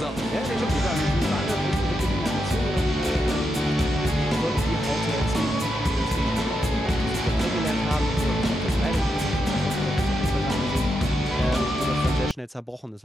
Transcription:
Already playing: A3 C#4 E4
0.16 A1 E3 A3 C#4 E4, snare, open hi-hat, shaker
0.23 A4
0.42 F#1 C#4 E4, snare, shaker
0.47 A3 G4
0.56 snare
0.68 G1 G2 D3 G3 B3 D4 G4, kick, crash, shaker
0.95 G1 G2 D3 G3 B3 D4 G4, crash, shaker
1.08 kick, shaker
1.20 G1 G2 D3 G3 B3 D4 G4, snare, crash, shaker
1.24 E4
1.46 G1 G2 D3 G3 B3 D4 G4, crash, shaker
1.51 G4
1.73 G1 G2 D3, kick, crash, shaker
1.77 G3 B3 D4 G4
1.99 G1 G2 D3 G3 B3 D4 B4, kick, crash, shaker
2.03 G4
2.24 G1 G2 D3 G3 B3 D4 G4, snare, crash, shaker
2.50 G2 D3 G3 B3 D4 F#4 G4, kick, crash, shaker
2.75 D2 D3 A3 D4 F#4, kick, crash, shaker
3.02 D2 D3 A3 D4, crash, shaker
3.06 F#4
3.15 kick, shaker
3.28 D2 D3 A3 D4 F#4, snare, crash, shaker
3.54 D2 D3 A3 D4 F#4, crash, shaker
3.79 D2 D3 A3 D4 F#4, kick, crash, shaker
4.05 D2 D3 A3 D4 G#4, kick, crash, shaker
4.09 F#4
4.19 snare
4.31 G#1 D3 A3 D4 F#4 B4, snare, crash, shaker
4.56 A1 A2 E3 A3 C#4 A4, kick, crash, shaker
4.82 A1 A2 E3, crash, shaker
4.86 A3 C#4 A4
5.08 A1 A2 E3, crash
5.13 A3 C#4 A4
5.21 kick, shaker
5.35 A1 A2 E3 A3 C#4 C#5, snare, crash, shaker
5.39 A4
5.60 A1 A2 E3 A3 B4, crash, shaker
5.65 C#4 A4
5.85 A1 A2, kick, crash, shaker
5.90 E3 A3 C#4 A4
6.11 A1, kick, crash, shaker
6.15 A2 E3 A3 C#4 A4
6.25 snare
6.36 A1 A2 E3 A4, snare, crash, shaker
6.40 A3 C#4 A4
6.62 A2 E3 A3 C#4 G#4 A4, kick, crash, shaker
6.85 A1 F#4, kick, crash
6.90 A2 E3 A3 C#4 A4, shaker
7.14 A1 A2 E3 A3, crash, shaker
7.19 C#4 A4
7.27 E4, kick, shaker
7.39 A1 A2 E3, snare, crash, shaker
7.43 A3 C#4 A4
7.65 A1 A4, crash, shaker
7.69 A2 E3 A3 C#4 A4
7.91 A1 A2 E3 A3, kick, crash, shaker
7.96 C#4 A4
8.17 A1 A2 E3, kick, crash, shaker
8.21 A3 C#4 A4
8.43 F#1 A2 E3 A3 C#4 A4, snare, crash, shaker
8.68 A2 E3 A3 C#4, kick, crash, shaker
8.73 A4
8.84 shaker
8.88 B4
8.93 G1 G2 D3 G3 B3, kick, crash, shaker
8.97 D4 G4
9.19 G1 G2 D3, crash, shaker
9.24 G3 B3 D4 G4
9.33 kick, shaker
9.46 G1 G2 D3 G3 B3 D4, snare, crash, shaker
9.51 G4
9.71 G1 G2 F#4, crash, shaker
9.75 D3 G3 B3 D4 G4
9.98 G1 G2 D3 G4, kick, crash, shaker
10.02 G3 B3 D4 G4
10.24 G1 G2 D3 G3 B3, kick, crash, shaker
10.28 D4 G4
10.50 G1 G2 D3 G3 B3 D4 B4, snare, crash, shaker
10.54 G4
10.75 G2 D3 G3 B3, kick, crash, shaker
10.80 D4 G4
11.01 D2 D3, kick, crash, shaker
11.05 A3 D4 F#4
11.26 D2 D3 A3, crash
11.30 D4 F#4 B4
11.39 C#5, kick, shaker
11.52 D2 D3 A3 D4 F#4 D5, snare, crash, shaker
11.78 D2 D3 A3 D4, crash, shaker
11.83 F#4
12.04 D2 D3 A3 D4 F#4, kick, crash, shaker
12.09 A4

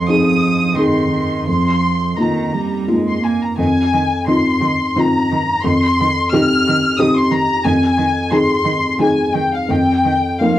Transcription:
Already playing: F2 F3
0.08 C4 D#4 G#4 D#6
0.74 D#3 C4 D#4 G#4 C6
1.10 D#3
1.45 F2 F3 C6
2.17 D#3 A#3 D#4 F4 A#5
2.53 G3
2.88 G#3 A#3 D#4 F4
3.07 C6
3.22 A#3 G#5
3.41 A#5
3.57 F2 D#3 G#5
3.93 D#3
4.26 D#3 C4 D#4 F4 C6
4.61 D#3
4.96 D#3 C4 D#4 F4 A#5
5.31 D#3
5.63 F2 D#3 C6
6.00 D#3
6.31 D#3 C4 D#4 G4 F6
6.67 D#3
6.98 D#3 C4 D#4 G4 D#6
7.16 C6
7.31 D#3 A#5
7.65 F2 D#3 G#5
7.97 D#3
8.31 D#3 C4 D#4 G#4 C6
8.64 D#3
8.99 D#3 C4 D#4 G#4 G#5
9.34 D#3 G5
9.53 F5
9.69 F2 D#3 G5
10.04 D#3
10.40 F3 A#3 D#4 A#4 F5

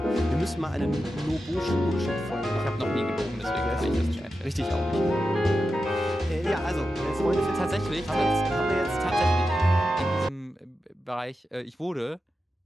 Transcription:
Already playing: G#3 B3 D#4 F4
0.03 G#3 A#3 B3 D#4 F4, muted upright bass stroke
0.16 D#2, kick, snare, hi-hat pedal, ride
0.30 snare
0.40 snare, ride
0.55 C#2
0.66 floor tom
0.79 G#3 A#3 B3 D#4 G#4, high tom
0.92 A#1, snare, hi-hat pedal
1.04 snare
1.17 snare
1.29 F#1, kick, snare, crash
1.53 F#3 C#4 F4 A#4, kick, crash
1.67 F1 F#3 G#3 A#3 C#4 F4, hi-hat pedal
1.91 G#3 C#4 F4 C5, ride
2.05 A#1 A#3 F4 F#4 C#5, kick, ride
2.29 C#4 F#4 A#4 F5
2.42 G#1 C4 F4 G#4 D#5, kick, snare, hi-hat pedal, ride
2.67 ride
2.79 F#1 E3 G#3 A#3 C#4 F#4 G#4 A#4 D#5 E5, kick, ride
3.18 A#1, kick, snare, hi-hat pedal, ride
3.42 E4 A#4 C#5 F#5, ride
3.56 C#2, kick, ride
3.79 E3 G#3 A#3 C#4 F#4, snare
3.94 D#2, kick, snare, hi-hat pedal, ride
4.17 muted upright bass stroke, ride
4.31 F2, kick, ride
4.55 G#3, kick, crash
4.59 C4 D#4 F4
4.69 D#2, hi-hat pedal
4.92 F3 G#3 C4 D#4 G4, ride
5.07 G#2 G3 C4 D#4 A#4, kick
5.33 D#3 C4 G4 G#4
5.43 G2 F3 G#3 C4 D#4 G4, kick, snare, hi-hat pedal, ride
5.69 G3 C4 D#4, ride
5.73 A#4
5.82 F2 G#3 D#4 G4 C5, kick, ride
5.95 snare
6.08 snare
6.19 D#2, kick, snare, hi-hat pedal, ride
6.44 D#3 G3 C4 G#4, ride
6.57 C#2 G#2 C3 F3 G#3 C4 D#4 F4, kick, ride
6.95 C2 D#3 G#3 C4 D#4 G4 C5, kick, snare, hi-hat pedal, ride
7.18 F3 G#3 C4 D#4 G4, ride
7.33 F1 G#3 C4 D#4 G4 G#4 D#5, kick, ride
7.70 G1, kick, hi-hat pedal, ride
7.84 snare
7.94 snare, ride
8.08 G#1 C4 D#4 G#4 C5 G5, kick, ride
8.45 A#1 G#3 C4 F4, kick, snare, hi-hat pedal, ride
8.49 D#4 G#4 C5 F5
8.70 muted upright bass stroke, kick, ride
8.85 C2 A#3 D#4 F#4 A#4 C5 F#5, kick, ride
9.08 A#2 D#3 G#3 F#4 C5 D#5 G#5, kick, crash
9.22 E2, hi-hat pedal
9.47 C3 D#3 A3 F#4 C5 D#5 A5, ride
9.60 F2, kick, ride
9.84 muted upright bass stroke
9.97 F#2 A3 D#4 F#4 C5, kick, hi-hat pedal, ride
10.01 D#3 C4
10.22 snare, ride

